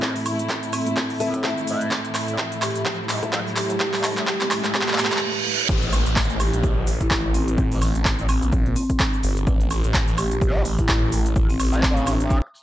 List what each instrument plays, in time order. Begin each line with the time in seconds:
Already playing: string section A2 A3 E4, ambient pad E4 A4 E5 A5, riser
0.02 kick, clap, shaker
0.16 open hi-hat
0.26 open hi-hat, high woodblock, shaker
0.39 closed hi-hat, shaker
0.49 kick, clap, shaker
0.63 closed hi-hat, shaker
0.73 marimba C4, open hi-hat, high woodblock, shaker
0.87 closed hi-hat, shaker
0.97 kick, clap, shaker
1.10 closed hi-hat
1.20 grand piano A3 E4 A4 E5, marimba C4, open hi-hat, shaker
1.34 kick, closed hi-hat, shaker
1.44 grand piano A3 E4 A4 E5, kick, clap, shaker
1.58 shaker
1.68 open hi-hat, shaker
1.81 closed hi-hat, shaker
1.91 kick, clap, shaker
2.05 closed hi-hat
2.15 clap, open hi-hat, high woodblock, shaker
2.28 closed hi-hat, shaker
2.38 kick, clap, shaker
2.52 closed hi-hat, shaker
2.62 marimba G4, clap, open hi-hat, high woodblock, shaker
2.75 marimba G4, closed hi-hat, shaker
2.86 kick, clap, shaker
3.09 clap, open hi-hat, shaker
3.23 grand piano A3 E4 A4 E5, kick, closed hi-hat, shaker
3.33 kick, clap, shaker
3.56 marimba G4, clap, open hi-hat, shaker
3.70 marimba G4, closed hi-hat, shaker
3.80 marimba G4, kick, clap, shaker
3.94 marimba G4, clap, open hi-hat
4.04 clap, open hi-hat, high woodblock, shaker
4.17 clap, closed hi-hat, shaker
4.27 marimba G4, kick, clap, shaker
4.41 marimba G4, clap, closed hi-hat, shaker
4.51 clap, open hi-hat, high woodblock, shaker
4.65 clap, closed hi-hat, shaker
4.75 marimba G4, kick, clap, reverse cymbal, shaker
4.81 clap
4.88 marimba G4, clap, closed hi-hat
4.93 clap
4.98 marimba G4, clap, open hi-hat, shaker
5.05 clap
5.12 marimba G4, kick, clap, closed hi-hat, shaker
5.17 clap
5.69 detuned saw bass A1, kick, crash, downlifter, shaker
5.83 closed hi-hat
5.93 open hi-hat, high woodblock, shaker
6.06 detuned saw bass A1, closed hi-hat, shaker
6.16 kick, clap, shaker
6.30 detuned saw bass A1, closed hi-hat, shaker
6.40 marimba G4, open hi-hat, high woodblock, shaker
6.53 detuned saw bass A#1, marimba G4, closed hi-hat, shaker
6.63 kick, shaker
6.87 detuned saw bass A1, open hi-hat, shaker
7.01 detuned saw bass A1, marimba E4, kick, closed hi-hat, shaker
7.11 marimba E4, kick, clap, shaker
7.34 detuned saw bass A1, marimba C4, open hi-hat, shaker
7.48 marimba C4, closed hi-hat, shaker
7.58 kick, shaker
7.72 detuned saw bass A1, open hi-hat, shaker
7.82 open hi-hat, high woodblock, shaker
7.95 detuned saw bass A1, closed hi-hat, shaker
8.05 kick, clap, shaker
8.19 closed hi-hat, shaker
8.29 marimba C4, open hi-hat, high woodblock, shaker
8.42 detuned saw bass A#1, closed hi-hat, shaker
8.52 kick, shaker
8.66 closed hi-hat
8.76 marimba C4, open hi-hat, shaker
8.90 kick, closed hi-hat, shaker
9.00 kick, clap, shaker
9.13 shaker
9.23 detuned saw bass G1, open hi-hat, shaker
9.37 closed hi-hat, shaker
9.47 detuned saw bass A1, kick, shaker
9.61 closed hi-hat
9.71 open hi-hat, high woodblock, shaker
9.84 detuned saw bass A1, closed hi-hat, shaker
9.94 kick, clap, shaker
10.08 detuned saw bass A1, closed hi-hat, shaker
10.18 marimba G4, open hi-hat, high woodblock, shaker
10.31 detuned saw bass A#1, marimba G4, closed hi-hat, shaker
10.41 kick, shaker
10.65 detuned saw bass A1, open hi-hat, shaker
10.79 detuned saw bass A1, marimba E4, kick, closed hi-hat, shaker
10.89 marimba E4, kick, clap, shaker
11.12 detuned saw bass A1, open hi-hat, shaker
11.26 closed hi-hat, shaker
11.36 kick, shaker
11.49 detuned saw bass A1, marimba C4, open hi-hat, shaker
11.59 marimba C4, open hi-hat, high woodblock, shaker
11.73 detuned saw bass A1, marimba C4, closed hi-hat, shaker
11.83 marimba C4, kick, clap, shaker
11.97 closed hi-hat, shaker
12.07 marimba D4, open hi-hat, high woodblock, shaker
12.20 detuned saw bass A1, closed hi-hat, shaker
12.30 kick, shaker